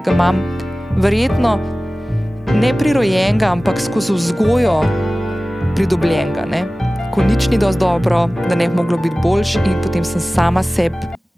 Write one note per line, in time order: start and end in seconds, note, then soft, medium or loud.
0.00 0.13 A#3 medium
0.00 0.09 C4 medium
0.00 0.13 E4 medium
0.00 0.13 G4 medium
0.00 0.10 A4 medium
0.00 0.13 E5 soft
0.00 0.13 G5 medium
0.00 0.28 A#5 soft
0.09 0.86 F1 loud
0.09 0.98 C4 medium
0.09 0.98 D4 medium
0.09 0.98 F4 medium
0.09 0.98 A4 medium
0.09 0.98 D5 loud
0.91 1.27 E1 medium
1.29 2.05 F1 medium
1.29 2.17 A3 medium
1.29 2.17 D#4 medium
1.29 2.17 F4 medium
1.29 2.17 G4 medium
1.29 2.17 D5 medium
2.09 2.45 A1 medium
2.47 3.22 A#1 loud
2.47 3.62 C3 medium
2.47 3.35 A#3 medium
2.47 2.54 C4 medium
2.47 3.35 F4 medium
2.47 3.35 G4 medium
2.47 3.35 C5 loud
2.54 3.38 D4 medium
3.26 4.40 A1 medium
3.65 4.53 A#3 medium
3.65 3.71 C#4 medium
3.65 4.53 F4 medium
3.65 4.53 G4 medium
3.65 4.05 C5 medium
3.71 4.56 D4 medium
4.25 4.43 A#4 medium
4.44 4.80 F#1 medium
4.44 4.63 D5 medium
4.64 5.01 F5 medium
4.82 5.58 G1 medium
4.82 5.97 G2 medium
4.82 5.70 A3 medium
4.82 5.70 D4 medium
4.82 5.70 F4 medium
4.82 5.70 G4 medium
4.82 5.71 B4 loud
5.62 6.76 F1 medium
6.01 6.89 A3 medium
6.01 6.89 D4 medium
6.01 6.89 F4 medium
6.01 6.89 G4 medium
6.01 6.41 D5 medium
6.61 6.79 D5 medium
6.80 7.16 B1 medium
6.80 6.99 G5 medium
6.99 7.37 F5 medium
7.18 7.94 C2 medium
7.18 8.33 C3 medium
7.18 8.06 A#3 medium
7.18 8.07 D4 medium
7.18 8.07 F4 medium
7.18 8.07 G4 medium
7.18 8.07 C5 loud
7.99 9.13 A#1 medium
8.36 9.24 A#3 medium
8.36 9.24 D4 medium
8.36 9.25 F4 medium
8.36 9.25 G4 medium
8.36 8.44 B4 medium
8.43 9.28 C5 medium
8.77 8.96 C6 medium
8.97 9.16 A5 medium
9.16 9.53 E1 medium
9.16 9.35 G5 medium
9.36 9.73 D5 medium
9.54 10.31 F1 medium
9.54 10.43 A3 medium
9.54 10.43 D4 medium
9.54 10.43 F4 medium
9.54 10.43 G4 medium
9.54 10.43 C5 loud
10.35 11.15 E1 medium
10.93 11.12 G5 medium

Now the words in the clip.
ga imam verjetno ne prirojenega, ampak skozi vzgojo pridobljenega. Ne? Ko nič ni dovolj dobro, da ne bi moglo biti boljš, in potem sem sama sebi